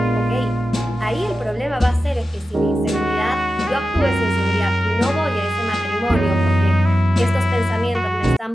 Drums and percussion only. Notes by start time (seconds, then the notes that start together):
0.73 brush sweep, snare, hi-hat pedal
1.80 brush sweep, snare
2.87 brush sweep, snare, hi-hat pedal
3.58 snare
3.95 brush sweep
5.01 brush sweep, snare, hi-hat pedal
5.73 snare
6.09 brush sweep
7.16 brush sweep, snare, hi-hat pedal
8.23 brush sweep, snare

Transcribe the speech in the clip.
ok. Ahí el problema va a ser es que si la inseguridad, y yo actúo esa inseguridad y no voy a ese matrimonio porque estos pensamientos me están